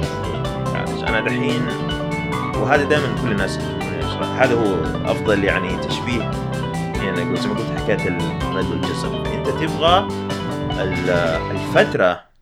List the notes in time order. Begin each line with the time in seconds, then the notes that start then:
Already playing: A2 G3
0.02 E4 B4, snare, closed hi-hat
0.13 G1
0.23 E3 G3 C5, kick, closed hi-hat
0.34 C2 E5
0.45 C4 D5, kick, snare, closed hi-hat
0.55 C2
0.66 E2 G3 C5, closed hi-hat
0.75 B4
0.85 A1 G4, closed hi-hat
1.07 B1 B2 D3 A3 D4 F#4 A4, kick, closed hi-hat
1.17 B4
1.27 B2 A4, closed hi-hat
1.49 F#4 D5, snare, closed hi-hat
1.58 D2 B4
1.68 D3 G3 D5, snare, closed hi-hat
1.79 A1 A3
1.89 D4 F#5, kick, snare, closed hi-hat
2.00 A1 D5
2.11 F#2 A3 A4, closed hi-hat
2.32 B1 B4, closed hi-hat
2.43 F#4
2.53 C2 C3 A3 D#4 G4 C5, kick, closed hi-hat
2.75 F#2 B4, kick, closed hi-hat
2.85 C5
2.96 F#4 B4, snare, closed hi-hat
3.06 A1
3.17 G3 A3 C5, kick, snare, closed hi-hat
3.27 D#2 D#5
3.38 D#4 D5, kick, snare, closed hi-hat
3.48 D#2
3.60 G2 A3 C5, closed hi-hat
3.70 B4
3.79 G#1 G4, snare, closed hi-hat
4.02 G1 G2 D3 B3 D4 E4 A4, kick, closed hi-hat
4.12 B4
4.21 G2 A4, snare, closed hi-hat
4.42 D4 D5, snare, closed hi-hat
4.53 B1 E4 B4
4.63 D3 B3 D5, closed hi-hat
4.73 E1
4.84 E2 F#5, kick, closed hi-hat
4.95 E1 D5
5.05 F#2 A4, snare, closed hi-hat
5.25 E1 B4, closed hi-hat
5.29 G2
5.36 F#4
5.47 A1 A2 C5, kick, closed hi-hat
5.51 E3 G3 C4 E4
5.67 D2 B4, kick, closed hi-hat
5.78 C5
5.89 D4 B4, snare, closed hi-hat
5.98 G1 E4
6.10 E3 G3 C5, kick, closed hi-hat
6.20 C2 E5
6.31 C4 D5, kick, snare, closed hi-hat
6.41 C2
6.52 E2 G3 C5, closed hi-hat
6.63 B4
6.73 A1 G4, closed hi-hat
6.94 B1 B2 D3 A3 A4, kick, closed hi-hat
6.98 D4 F#4
7.04 B4
7.14 B2 A4, closed hi-hat
7.35 D5, snare, closed hi-hat
7.39 F#4
7.46 D2 B4
7.56 D3 D5, snare, closed hi-hat
7.60 A3
7.67 A1
7.77 D4 F#5, kick, snare, closed hi-hat
7.87 A1 D5
7.99 F#2 A3 A4, closed hi-hat
8.19 A1 B4, closed hi-hat
8.31 F#4
8.40 C2 C3 G3 C5, kick, closed hi-hat
8.52 A3
8.62 F#2 B4, kick, snare, closed hi-hat
8.72 C5
8.83 F#4 B4, snare, closed hi-hat
8.92 A1
9.04 G3 A3 C5, kick, closed hi-hat
9.14 D#2 D#5
9.25 D#4 D5, kick, closed hi-hat
9.34 D#2
9.44 G2 A3 C5, closed hi-hat
9.56 B4
9.66 A1 G4, snare, closed hi-hat
9.86 G1 G2 B3 A4, kick, closed hi-hat
9.98 B4
10.08 G2 A4, snare, closed hi-hat
10.30 E4 D5, snare, closed hi-hat
10.40 B1 B4
10.49 D3 B3 D5, closed hi-hat
10.62 E1
10.70 B3 F#5, kick, snare
10.81 E1 D4 D5
10.92 D2 B3 A4, snare
11.04 snare
11.13 E1 B4, snare
11.23 F#4, snare
11.33 G1 G2 E4 B4, kick, crash
11.55 D4 E5, snare, closed hi-hat
11.65 B1 C5
11.75 D3 B4, snare, closed hi-hat
11.87 G1